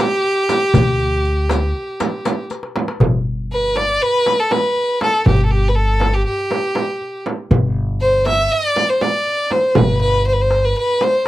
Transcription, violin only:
Already playing: G4
3.53 B4
3.77 D5
4.02 B4
4.40 A4
4.52 B4
5.02 A4
5.27 G4
5.45 A4
5.51 G4
5.68 B4
5.75 A4
6.14 G4
6.26 G4
8.01 C5
8.27 E5
8.52 D5
8.90 C5
9.02 D5
9.51 C5
9.77 B4
10.01 B4
10.27 C5
10.33 B4
10.41 C5
10.65 B4
10.78 B4
11.03 C5

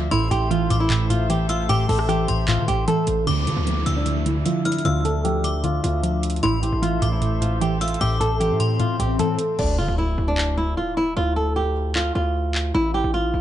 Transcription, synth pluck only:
Already playing: D3 F3
0.11 A2
0.31 A2
0.51 E3
0.70 A2
0.90 A2
1.10 A2
1.30 E3
1.69 A2
1.89 A2
2.09 E3
2.28 A2
2.48 A2
2.68 A2
2.88 E3
3.27 D3
3.47 D3
3.67 F3
3.87 D3
4.06 D3
4.26 D3
4.46 F3
4.85 D3
5.04 D3
5.25 F3
5.44 D3
5.64 D3
5.84 D3
6.03 F3
6.43 A2
6.62 A2
6.82 E3
7.02 A2
7.22 A2
7.42 A2
7.61 E3
8.01 A2
8.20 A2
8.40 E3
8.60 A2
8.80 A2
9.00 A2
9.19 E3

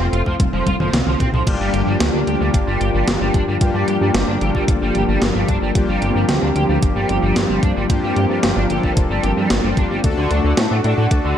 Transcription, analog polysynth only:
1.46 A#3 D4 F4 G4
2.27 A#3 D4 F4 G4
3.61 A#3 D4 F4 G4
4.41 A#3 D4 F4 A4
5.75 A#3 D4 F4 G4
6.56 A#3 D4 F4 G4
7.90 A#3 D4 F4 G4
8.70 A#3 D4 F4 A4
9.77 A#3 D4 F4 G4
10.04 A3 D4 F#4 A4
10.84 A3 D4 F#4 A4

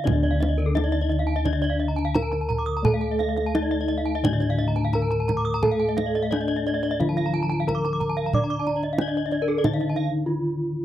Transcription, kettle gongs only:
Already playing: D3
0.05 D4
0.10 D2
0.75 D#4
2.15 D#4
2.84 A4
3.55 D#4
4.24 A2
4.93 D#4
5.63 A4
6.32 D#4
7.01 D3
7.68 D#4
8.35 D5
9.00 D#4
9.65 D3
10.28 D#4

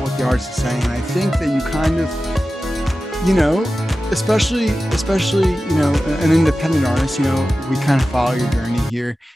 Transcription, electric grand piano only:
1.33 E5
1.84 D#5
2.35 C#5
3.12 G#4
3.38 A4
5.43 A4
5.94 B4
6.45 C#5
6.97 A4
7.22 G#4

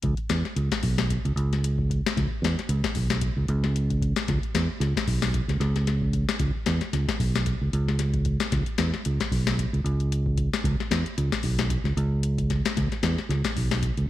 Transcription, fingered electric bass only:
0.03 C#2
0.30 E2
0.56 C#2
0.83 B1
1.25 C#2
1.36 C#2
2.17 C#2
2.31 muted fingered electric bass stroke
2.42 E2
2.69 C#2
2.96 B1
3.37 C#2
3.49 C#2
4.29 C#2
4.54 E2
4.80 C#2
5.07 B1
5.48 C#2
5.60 C#2
6.40 C#2
6.55 muted fingered electric bass stroke
6.67 E2
6.93 C#2
7.20 B1
7.61 C#2
7.73 C#2
8.52 C#2
8.67 muted fingered electric bass stroke
8.79 E2
9.06 C#2
9.31 B1
9.73 C#2
9.84 C#2
10.64 C#2
10.91 E2
11.18 C#2
11.44 B1
11.84 C#2
11.97 C#2
12.77 C#2
12.92 muted fingered electric bass stroke
13.03 E2
13.29 C#2
13.56 B1
13.97 C#2

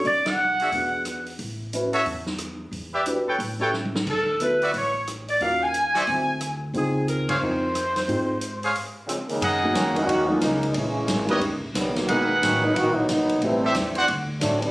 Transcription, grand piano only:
0.73 B3 D4 F#4 G#4
1.73 C#4 E4 F#4 B4
3.06 D4 F#4 G4 B4
3.60 C#4 E4 G4 A4
4.40 B3 E4 F#4 A4
5.41 C#4 F4 F#4 A#4
6.07 C4 E4 F#4 C5
6.74 C4 D#4 F4 G#4
7.42 C4 D#4 F4 A#4
8.08 C4 D#4 F4 G#4
9.63 A#3 C#4 D#4 F#4 G#4
10.29 F#3 A#3 C#4 D#4 F4
10.75 G#3 A#3 C#4 E4 G#4
11.28 G3 B3 C#4 D#4 A#4
12.09 G#3 B3 D#4 F#4 A#4
13.43 A3 C4 E4 G4 B4

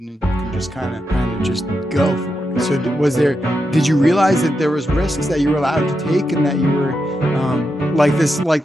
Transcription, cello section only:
0.23 F#2
0.53 F#2
0.82 F#2
1.11 F#2
1.40 F#2
1.69 F#2
1.98 F#2
2.56 B2
2.85 B2
3.14 B2
3.44 B2
3.73 B2
4.02 B2
4.31 B2
4.89 D3
5.18 D3
5.47 D3
5.77 D3
6.06 D3
6.36 D3
6.64 D3
7.21 D3
7.51 D3
7.80 D3
8.09 D3
8.38 D3

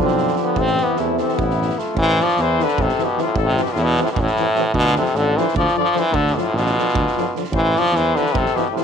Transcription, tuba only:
Already playing: B1
0.56 A1
0.99 E2
1.39 A1
1.95 A1
2.38 E2
2.78 A1
3.35 A1
3.76 E2
4.16 A1
4.74 D2
5.14 A1
5.54 D2
6.11 D2
6.53 A1
6.94 D2
7.51 A1
7.92 E2
8.33 A1

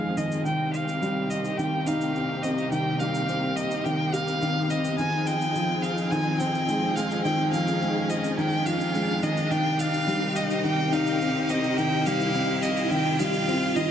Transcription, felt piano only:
Already playing: D#3 F3 G#3
0.17 D#3
0.45 D#3
1.02 G3
1.58 D#3
1.87 D#4
2.16 C4
2.44 C4
2.72 D#3
3.00 G3
3.29 C4
3.86 D#3
4.14 G4
4.42 D#3
4.70 C4
4.99 D#3
5.55 F3
6.12 D#3
6.40 C4
6.68 G#3
6.97 G#3
7.25 D#3
7.54 F3
7.81 G#3
8.38 D#3
8.67 F3
8.95 G#3
9.23 D#3
9.51 D#3
10.07 G3
10.64 D#3
10.93 D#4
11.21 C4
11.49 C4
11.78 D#3
12.06 G3
12.35 C4
12.91 D#3
13.20 G3
13.48 C4
13.76 D#3

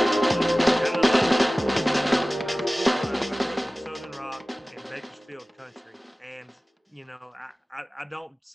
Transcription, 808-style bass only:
Already playing: D#1
0.31 A1
1.21 A1
1.58 C2
1.76 G1
3.03 C2
3.76 D2
4.12 C2
4.58 F1
5.40 D#1
6.13 A1
7.03 A1
7.40 C2

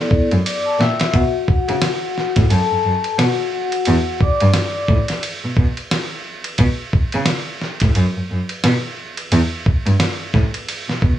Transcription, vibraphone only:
Already playing: B3 E4 A4 D5
0.45 D5 D6
0.66 A5
0.80 E5 G5 E6
1.00 E5
1.15 F#4 F#5
1.48 F#4 F#5
2.51 A4 A5
3.19 F#4 F#5
3.54 F#4 F#5
4.21 D5 D6

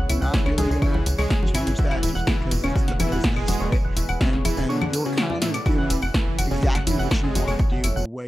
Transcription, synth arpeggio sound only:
0.09 E4 E5
0.22 F#5 F#6
0.34 G#4 G#5
0.46 C#5 C#6
0.58 G#4 G#5
0.70 G#4 G#5
0.82 C#5 C#6
0.94 F#5 F#6
1.18 C#5 C#6
1.30 G#4 G#5
1.43 F#4 F#5
1.54 G#5 G#6
1.67 G#4 G#5
1.79 F#4 F#5
1.91 F#5 F#6
2.03 E4 E5
2.15 F#5 F#6
2.27 G#4 G#5
2.51 F#4 F#5
2.64 C#5 C#6
2.76 F#4 F#5
2.88 F#5 F#6
3.00 E4 E5
3.12 F#5 F#6
3.24 G#4 G#5
3.36 G#4 G#5
3.48 F#4 F#5
3.60 C#5 C#6
3.72 C#5 C#6
3.85 F#5 F#6
3.97 E4 E5
4.09 F#5 F#6
4.21 G#4 G#5
4.33 C#5 C#6
4.45 G#4 G#5
4.57 G#4 G#5
4.69 C#5 C#6
4.81 F#5 F#6
5.06 F#4 F#5
5.18 F#4 F#5
5.30 D5 D6
5.42 E4 E5
5.54 D5 D6
5.66 F#4 F#5
5.78 F#5 F#6
5.90 E4 E5
6.02 F#5 F#6
6.14 A4 A5
6.38 F#4 F#5
6.51 C#5 C#6
6.63 F#4 F#5
6.75 F#5 F#6
6.87 E4 E5
6.99 F#5 F#6
7.11 A4 A5
7.23 A4 A5
7.35 F#4 F#5
7.48 C#5 C#6
7.60 C#5 C#6
7.72 F#5 F#6
7.84 E4 E5
7.96 F#5 F#6

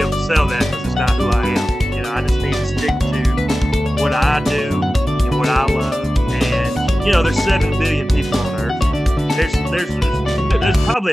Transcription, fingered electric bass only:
Already playing: G1
0.36 F#1
0.60 F#1
0.85 B1
1.20 G2
1.44 G2
1.80 G1
2.16 G1
2.40 F#1
2.89 D2
3.00 D2
3.38 D2
3.62 D2
4.22 B1
4.46 B1
4.70 F#2
5.07 D3
5.31 D3
5.68 D2
6.03 D2
6.27 B1
6.76 D2
6.89 G1
7.24 G1
7.49 G1
8.10 F#1
8.34 F#1
8.58 C#2
8.81 D2
8.93 D3
9.17 D3
9.54 D2
9.89 D2
10.13 C#2
10.62 A1
10.74 D2
10.87 D3

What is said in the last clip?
able to sell that because it's not who I am. You know, I just need to stick to what I do and what I love. And you know, there's seven billion people on Earth there's there's there's probably